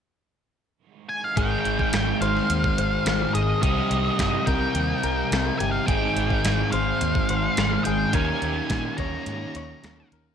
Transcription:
1.09 lead electric guitar G#5
1.24 lead electric guitar F5
1.36 fingered electric bass G#1, distorted electric guitar G#2 D#3 G#3, overdriven electric guitar C4, clean electric guitar G#4, lead electric guitar G5, kick, closed hi-hat
1.40 overdriven electric guitar D#4
1.65 fingered electric bass G#1, closed hi-hat
1.79 kick
1.93 fingered electric bass G#1, snare, closed hi-hat
2.21 fingered electric bass G#1, distorted electric guitar G#2 D#3 G#3, clean electric guitar C5, lead electric guitar F5, closed hi-hat
2.37 snare
2.50 fingered electric bass D#2, closed hi-hat
2.64 kick
2.78 fingered electric bass G#1, clean electric guitar C5, closed hi-hat
3.06 fingered electric bass G#1, distorted electric guitar G#2 D#3 G#3, snare, closed hi-hat
3.34 fingered electric bass G#1, clean electric guitar G#4, lead electric guitar D#5, closed hi-hat
3.62 fingered electric bass C2, distorted electric guitar C3 G3 C4, overdriven electric guitar D#4, clean electric guitar G4, lead electric guitar D#5, kick, closed hi-hat
3.90 fingered electric bass C2, closed hi-hat
4.19 fingered electric bass G2, kick, snare, closed hi-hat
4.46 fingered electric bass C2, distorted electric guitar C3 G3 C4, clean electric guitar A#4, lead electric guitar G5, kick, closed hi-hat
4.75 fingered electric bass D#2, closed hi-hat
5.03 fingered electric bass C2, clean electric guitar A#4, closed hi-hat
5.31 fingered electric bass C2, distorted electric guitar C3 G3 C4, snare, closed hi-hat
5.59 fingered electric bass G1, clean electric guitar G4, lead electric guitar G#5, closed hi-hat
5.72 lead electric guitar F5
5.86 fingered electric bass G#1, distorted electric guitar G#2 D#3 G#3, overdriven electric guitar C4, clean electric guitar G#4, lead electric guitar G5, kick, closed hi-hat
5.90 overdriven electric guitar D#4
6.16 fingered electric bass G#1, closed hi-hat
6.30 kick
6.44 fingered electric bass G#1, snare, closed hi-hat
6.72 fingered electric bass G#1, distorted electric guitar G#2 D#3 G#3, clean electric guitar C5, lead electric guitar F5, closed hi-hat
7.01 fingered electric bass D#2, closed hi-hat
7.15 kick
7.29 fingered electric bass G#1, clean electric guitar C5, closed hi-hat
7.57 fingered electric bass G#1, distorted electric guitar G#2 D#3 G#3, snare, closed hi-hat
7.84 fingered electric bass G#1, clean electric guitar G#4, lead electric guitar G5, closed hi-hat
8.13 fingered electric bass D#2, distorted electric guitar D#3 A#3 D#4, overdriven electric guitar C#4 G4, clean electric guitar A#4, lead electric guitar G#5, kick, closed hi-hat
8.42 fingered electric bass D#2, closed hi-hat
8.70 fingered electric bass A#2, kick, snare, closed hi-hat
8.97 fingered electric bass D#2, distorted electric guitar D#3 A#3 D#4, clean electric guitar C#5, lead electric guitar A#5, kick, closed hi-hat
9.26 fingered electric bass G#2, closed hi-hat
9.55 fingered electric bass D#2, clean electric guitar C#5, closed hi-hat
9.83 fingered electric bass D#2, distorted electric guitar D#3 A#3 D#4, snare, closed hi-hat
10.12 fingered electric bass D#2, clean electric guitar A#4, closed hi-hat

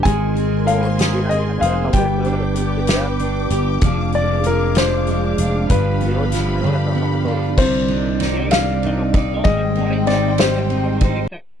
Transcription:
Already playing: steel-string acoustic guitar B3 D4 G4, clean electric guitar B3 D4
0.03 fretless electric bass G#1, clean electric guitar D#3 G#4, steel-string acoustic guitar G#3, string section A#4 G#5 C6, grand piano G#5, kick, closed hi-hat
0.36 clean electric guitar C4, steel-string acoustic guitar G#4, closed hi-hat
0.67 clean electric guitar A#3, steel-string acoustic guitar A#4, grand piano F5, closed hi-hat
0.83 steel-string acoustic guitar C5
0.99 steel-string acoustic guitar A#3, clean electric guitar G#4, snare, closed hi-hat
1.29 clean electric guitar C4, steel-string acoustic guitar G#4, grand piano D#5, closed hi-hat
1.61 fretless electric bass F1, clean electric guitar G#4, steel-string acoustic guitar C5, grand piano F5, closed hi-hat
1.93 fretless electric bass G1, steel-string acoustic guitar G3, clean electric guitar B3 G4, string section B4 G5 D6, grand piano G5, kick, closed hi-hat
2.24 steel-string acoustic guitar D4, clean electric guitar D4, closed hi-hat
2.56 clean electric guitar B3, steel-string acoustic guitar G4, closed hi-hat
2.87 steel-string acoustic guitar B3, clean electric guitar G4, snare, closed hi-hat
3.19 steel-string acoustic guitar D4, clean electric guitar D4, closed hi-hat
3.50 fretless electric bass G1, steel-string acoustic guitar G4, clean electric guitar G4, closed hi-hat
3.81 fretless electric bass F1, clean electric guitar F3 D4, steel-string acoustic guitar F3, string section G#4 F5, kick, closed hi-hat
4.12 clean electric guitar G#3, steel-string acoustic guitar D4, grand piano D5, closed hi-hat
4.44 clean electric guitar F3, steel-string acoustic guitar F4, grand piano A#4, closed hi-hat
4.75 steel-string acoustic guitar G#3, clean electric guitar D4, grand piano C5, snare, closed hi-hat
5.07 clean electric guitar G#3, steel-string acoustic guitar D4, closed hi-hat
5.38 fretless electric bass F1, clean electric guitar D4, steel-string acoustic guitar F4, closed hi-hat
5.70 fretless electric bass G1, steel-string acoustic guitar G2, clean electric guitar F3 D4, string section G4 B5, grand piano B4, kick, closed hi-hat
6.01 clean electric guitar B3, steel-string acoustic guitar B3, closed hi-hat
6.32 clean electric guitar F3, steel-string acoustic guitar F4, snare, closed hi-hat
6.64 steel-string acoustic guitar D3, clean electric guitar D4
6.95 steel-string acoustic guitar B3, clean electric guitar B3
7.25 clean electric guitar D4, steel-string acoustic guitar F4
7.57 fretless electric bass C2, steel-string acoustic guitar C3, string section D#3 C4 D5, clean electric guitar G3, grand piano C5, kick, crash
7.88 clean electric guitar D4, steel-string acoustic guitar D#4, ride
8.20 clean electric guitar D#4, steel-string acoustic guitar D5, snare, ride
8.51 clean electric guitar G3, steel-string acoustic guitar G4, grand piano F5, snare, ride
8.83 clean electric guitar D4, steel-string acoustic guitar D#4, ride
9.14 clean electric guitar D#4, steel-string acoustic guitar D5, kick, ride
9.44 fretless electric bass G#1, clean electric guitar G3, steel-string acoustic guitar G#3, string section C4 C5 G5, grand piano D#5, kick, ride
9.75 clean electric guitar A#3, steel-string acoustic guitar D#4, ride
9.93 clean electric guitar C4
10.07 clean electric guitar D#4, steel-string acoustic guitar C5, grand piano D5, snare, ride
10.38 clean electric guitar G3, steel-string acoustic guitar G4, grand piano C5, snare, ride
10.70 clean electric guitar C4, steel-string acoustic guitar D#4, ride
11.01 clean electric guitar D#4, steel-string acoustic guitar C5, kick, ride

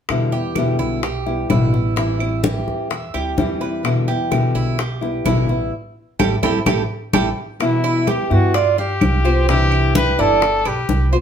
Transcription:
0.09 upright bass E2, nylon-string guitar B2 D3 G3 B3 E4, high bongo, high conga, claves
0.32 nylon-string guitar G3 B3 E4, cuban tres G4, high conga
0.55 nylon-string guitar B2 D3 G3 B3 E4, high bongo, high conga, claves
0.79 upright bass B1, cuban tres E4, high bongo, high conga
1.03 cuban tres G4, muted nylon-string guitar stroke, high bongo, high conga
1.26 nylon-string guitar G3 B3 E4, high bongo, high conga
1.49 upright bass A1, nylon-string guitar B2 D3 G3 B3 E4, cuban tres E4, high bongo, low bongo, high conga, claves
1.73 nylon-string guitar G3 B3 E4, high bongo, high conga
1.96 nylon-string guitar E3 G3 C4 E4, cuban tres E4, high bongo, high conga
2.19 nylon-string guitar G3 C4 E4, high conga, claves
2.43 nylon-string guitar E3 G3 C4 E4, cuban tres G4, high bongo, high conga
2.67 upright bass E2, high bongo, high conga
2.90 cuban tres E5, muted nylon-string guitar stroke, high bongo, high conga
3.14 upright bass D2, nylon-string guitar G3 C4 E4, cuban tres G4, high bongo, high conga, claves
3.37 upright bass E2, nylon-string guitar E3 G3 C4 E4, high bongo, low bongo, high conga
3.60 nylon-string guitar G3 C4 E4, cuban tres B4, high bongo
3.83 nylon-string guitar B2 D3 G3 B3 E4, high bongo, high conga, claves
4.07 nylon-string guitar G3 B3 E4, cuban tres G4, high conga
4.31 nylon-string guitar B2 D3 G3 B3 E4, high bongo, high conga, claves
4.55 upright bass B1, cuban tres E4, high bongo, high conga
4.78 cuban tres G4, muted nylon-string guitar stroke, high bongo, high conga
5.01 nylon-string guitar G3 B3 E4, high bongo, high conga
5.24 upright bass A1, nylon-string guitar B2 D3 G3 B3 E4, cuban tres E4, high bongo, low bongo, high conga, claves
5.48 nylon-string guitar G3 B3 E4, high bongo, high conga
6.19 upright bass A1, nylon-string guitar G3 A3 C4, cuban tres E4 G4 A4, high bongo, high conga, claves
6.43 upright bass A1, nylon-string guitar G3 A3 C4, cuban tres E4 G4 A4, high bongo, high conga, claves
6.66 upright bass A1, nylon-string guitar G3 A3 C4, cuban tres E4 G4 A4, high bongo, high conga, claves
7.13 upright bass A1, nylon-string guitar G3 A3 C4, cuban tres E4 G4 A4, high bongo, high conga, claves
7.60 nylon-string guitar B2 E3 G3 B3 E4, trumpet E4, high bongo, high conga, claves
7.84 cuban tres E4, high conga
8.07 nylon-string guitar E3 G3 B3 E4, cuban tres G4, trumpet G4, high bongo, high conga, claves
8.30 upright bass G2, nylon-string guitar E3 G3 B3 E4, trumpet F#4, high bongo, high conga
8.54 trumpet F4, cuban tres D5, muted nylon-string guitar stroke, high bongo, high conga
8.78 trumpet G4, cuban tres F5, high bongo, high conga
9.01 upright bass C2, high bongo, low bongo, high conga, claves
9.24 nylon-string guitar B3 F4, cuban tres C5, high bongo, high conga
9.48 nylon-string guitar C3 E3 G3 D4 E4, cuban tres E4, trumpet G4, high bongo, high conga
9.71 high conga, claves
9.94 nylon-string guitar E3 G3 D4 E4, cuban tres G4, trumpet B4, high bongo, high conga
10.19 upright bass G1, nylon-string guitar E3 G3 D4 E4, trumpet A4, cuban tres D5, high bongo, high conga
10.42 muted nylon-string guitar stroke, high bongo, high conga
10.65 upright bass B1, trumpet G4, cuban tres B4, high bongo, high conga, claves
10.89 upright bass C2, high bongo, low bongo, high conga
11.13 nylon-string guitar B3 F4, cuban tres C5, high bongo

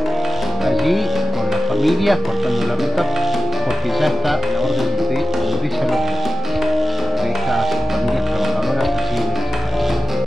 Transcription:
Already playing: upright bass D#2
0.04 grand piano D#3 D#4 D#5, baritone saxophone F3, vibraphone F5, high bongo, high conga, long guiro
0.24 high conga, high timbale
0.42 grand piano G3 G4 A#4, high bongo, high conga, low timbale, short guiro
0.58 upright bass A#1, baritone saxophone C#3, grand piano D#3 D#4 D#5, vibraphone C#5, high bongo, high conga, high timbale, short guiro
0.77 baritone saxophone C#3, vibraphone C#5, high bongo, high conga, high timbale, long guiro
0.97 grand piano G3 G4 A#4, high conga
1.15 upright bass D#2, grand piano G3 G4 A#4, high bongo, low bongo, high conga, high timbale, low timbale, short guiro
1.32 baritone saxophone C3, grand piano G3 G4 A#4, vibraphone C5, high bongo, short guiro
1.52 high bongo, high conga, high timbale, long guiro
1.69 baritone saxophone G#2, grand piano D#3 D#4 D#5, vibraphone G#4, high conga
1.86 baritone saxophone G2, vibraphone G4, high bongo, high conga, high timbale, low timbale, short guiro
2.06 upright bass A#1, baritone saxophone A#2, grand piano G3 G4 A#4, vibraphone A#4, high bongo, high conga, high timbale, short guiro
2.24 baritone saxophone A#2, grand piano G3 G4 A#4, vibraphone A#4, high bongo, high conga, long guiro
2.43 grand piano G3 G4 A#4, high conga, high timbale
2.60 upright bass A#1, high bongo, low bongo, high conga, high timbale, low timbale, short guiro
2.79 grand piano D3 D4 D5, high bongo, high conga, high timbale, short guiro
2.92 baritone saxophone D#3, vibraphone D#5
2.98 grand piano D3 D4 D5, baritone saxophone F3, vibraphone F5, high bongo, high conga, long guiro
3.16 high conga, high timbale
3.34 grand piano F3 F4 G#4, high bongo, high conga, low timbale, short guiro
3.52 upright bass A#2, grand piano D3 D4 D5, baritone saxophone D3, vibraphone D5, high bongo, high conga, high timbale, short guiro
3.70 high bongo, high conga, high timbale, long guiro
3.82 baritone saxophone C3, vibraphone C5
3.88 baritone saxophone D3, grand piano F3 F4 G#4, vibraphone D5, high conga
4.06 upright bass A#2, grand piano F3 F4 G#4, high bongo, low bongo, high conga, high timbale, low timbale, short guiro
4.25 baritone saxophone C3, grand piano F3 F4 G#4, vibraphone C5, high bongo, high conga, short guiro
4.43 high bongo, high conga, high timbale, long guiro
4.61 grand piano D3 D4 D5, high conga
4.79 high bongo, high conga, high timbale, short guiro
4.98 upright bass F2, grand piano F3 F4 G#4, high bongo, high conga, high timbale, short guiro
5.16 grand piano F3 F4 G#4, high bongo, high conga, high timbale, long guiro
5.34 grand piano F3 F4 G#4, high conga, low timbale
5.52 upright bass F2, high bongo, low bongo, high conga, low timbale, short guiro
5.71 grand piano D#3 D#4 D#5, high bongo, high conga, low timbale, short guiro
5.89 grand piano D#3 D#4 D#5, baritone saxophone G3, vibraphone G5, high bongo, high conga, long guiro
6.07 high conga, high timbale
6.25 grand piano A3 A4 C5, high bongo, high conga, low timbale, short guiro
6.44 upright bass F2, grand piano D#3 D#4 D#5, baritone saxophone D#3, vibraphone D#5, high bongo, high conga, high timbale, short guiro
6.62 baritone saxophone D#3, vibraphone D#5, high bongo, high conga, high timbale, long guiro
6.80 grand piano A3 A4 C5, high conga
6.98 upright bass D#2, grand piano A3 A4 C5, high bongo, low bongo, high conga, high timbale, low timbale, short guiro
7.17 baritone saxophone D3, grand piano G3 G4 A#4, vibraphone D5, high bongo, high conga, short guiro
7.29 baritone saxophone F3, vibraphone F5
7.35 baritone saxophone G3, vibraphone G5, high bongo, high conga, high timbale, long guiro
7.54 grand piano D#3 D#4 D#5, high conga
7.71 high bongo, high conga, high timbale, low timbale, short guiro
7.89 upright bass A#1, baritone saxophone D#3, grand piano G3 G4 A#4, vibraphone D#5, high bongo, high conga, high timbale, short guiro
8.08 baritone saxophone D#3, grand piano G3 G4 A#4, vibraphone D#5, high bongo, high conga, long guiro
8.26 grand piano G3 G4 A#4, high conga, high timbale
8.43 upright bass A#1, high bongo, low bongo, high conga, high timbale, low timbale, short guiro
8.63 baritone saxophone C#3, grand piano D3 D4 D5, vibraphone C#5, high bongo, high conga, high timbale, short guiro
8.80 grand piano D3 D4 D5, baritone saxophone F3, vibraphone F5, high bongo, high conga, long guiro
8.98 high conga, high timbale
9.17 grand piano F3 F4 G#4, high bongo, high conga, low timbale, short guiro
9.35 upright bass F2, baritone saxophone D3, grand piano D3 D4 D5, vibraphone D5, high bongo, high conga, high timbale, short guiro
9.53 high bongo, high conga, high timbale, long guiro
9.71 baritone saxophone D3, grand piano F3 F4 G#4, vibraphone D5, high conga
9.89 upright bass C2, grand piano F3 F4 G#4, high bongo, low bongo, high conga, high timbale, low timbale, short guiro
10.08 baritone saxophone C3, grand piano G3 G4 A#4, vibraphone C5, high bongo, high conga, short guiro

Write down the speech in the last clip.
allí con las familias cortando la ruta porque ya está la orden de desalojo de estas familias trabajadoras allí en el aserradero.